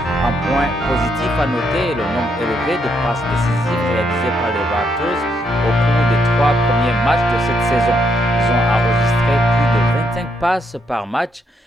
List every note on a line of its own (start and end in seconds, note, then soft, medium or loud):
0.04 0.27 F1 medium
0.04 0.27 F2 medium
0.04 0.20 C4 loud
0.04 0.27 A5 medium
0.23 0.39 D4 medium
0.41 0.65 G1 medium
0.41 0.65 G2 medium
0.41 1.76 D#4 medium
0.41 0.65 G5 loud
0.79 1.04 A1 medium
0.79 1.04 A2 medium
0.79 1.04 F5 loud
1.18 1.43 A#1 medium
1.18 1.43 A#2 medium
1.18 1.43 D#5 loud
1.56 1.82 C2 medium
1.56 1.82 C3 medium
1.56 1.82 D5 loud
1.97 2.22 F2 medium
1.97 2.23 F3 medium
1.97 2.15 D4 medium
1.97 3.41 A#4 medium
2.18 2.35 D#4 medium
2.38 2.64 D2 medium
2.38 2.64 D3 medium
2.38 2.56 F4 medium
2.59 2.77 G4 medium
2.80 3.06 C2 medium
2.80 3.06 C3 medium
2.80 3.06 F4 medium
3.22 3.48 A#1 medium
3.22 3.48 A#2 medium
3.22 3.40 D#4 medium
3.42 3.61 D4 medium
3.65 4.40 F2 medium
3.65 4.40 F3 medium
3.65 3.92 C4 medium
3.65 3.92 C5 medium
4.08 4.27 D4 medium
4.08 4.96 A4 medium
4.30 4.49 D#4 medium
4.52 4.81 D#2 medium
4.52 4.80 D#3 medium
4.52 4.72 F4 medium
4.75 4.95 G4 medium
4.98 5.26 D2 medium
4.98 5.26 D3 medium
4.98 5.17 A4 medium
5.21 5.40 G4 medium
5.44 9.89 A#1 medium
5.44 9.89 A#2 medium
5.44 9.91 F3 medium
5.44 9.91 A#3 medium
5.44 9.89 F4 medium
5.44 9.89 D5 medium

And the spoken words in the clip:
Un point positif à noter est le nombre élevé de passes décisives réalisées par les Raptors au cours des trois premiers matchs de cette saison. Ils ont enregistré plus de 25 passes par match